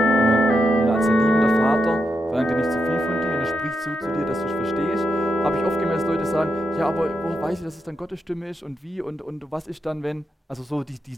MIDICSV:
0, 0, Header, 1, 5, 480
1, 0, Start_track
1, 0, Key_signature, 1, "minor"
1, 0, Tempo, 872093
1, 514, Time_signature, 6, 3, 24, 8
1, 514, Tempo, 937500
1, 994, Tempo, 1025641
1, 1474, Tempo, 1115242
1, 1954, Tempo, 1041667
1, 4414, End_track
2, 0, Start_track
2, 0, Title_t, "Oboe"
2, 0, Program_c, 0, 68
2, 0, Note_on_c, 0, 69, 71
2, 275, Note_on_c, 0, 67, 65
2, 284, Note_off_c, 0, 69, 0
2, 445, Note_off_c, 0, 67, 0
2, 516, Note_on_c, 0, 66, 63
2, 1054, Note_off_c, 0, 66, 0
2, 1230, Note_on_c, 0, 63, 43
2, 1937, Note_off_c, 0, 63, 0
2, 1954, Note_on_c, 0, 64, 40
2, 3567, Note_off_c, 0, 64, 0
2, 4414, End_track
3, 0, Start_track
3, 0, Title_t, "Clarinet"
3, 0, Program_c, 1, 71
3, 0, Note_on_c, 1, 57, 50
3, 1064, Note_off_c, 1, 57, 0
3, 1228, Note_on_c, 1, 59, 35
3, 1749, Note_off_c, 1, 59, 0
3, 1956, Note_on_c, 1, 64, 34
3, 3569, Note_off_c, 1, 64, 0
3, 4414, End_track
4, 0, Start_track
4, 0, Title_t, "French horn"
4, 0, Program_c, 2, 60
4, 30, Note_on_c, 2, 60, 50
4, 266, Note_on_c, 2, 59, 48
4, 274, Note_off_c, 2, 60, 0
4, 510, Note_off_c, 2, 59, 0
4, 513, Note_on_c, 2, 57, 52
4, 1053, Note_off_c, 2, 57, 0
4, 1229, Note_on_c, 2, 59, 43
4, 1576, Note_off_c, 2, 59, 0
4, 1957, Note_on_c, 2, 55, 38
4, 3570, Note_off_c, 2, 55, 0
4, 4414, End_track
5, 0, Start_track
5, 0, Title_t, "Bassoon"
5, 0, Program_c, 3, 70
5, 0, Note_on_c, 3, 40, 50
5, 1750, Note_off_c, 3, 40, 0
5, 1956, Note_on_c, 3, 40, 34
5, 3568, Note_off_c, 3, 40, 0
5, 4414, End_track
0, 0, End_of_file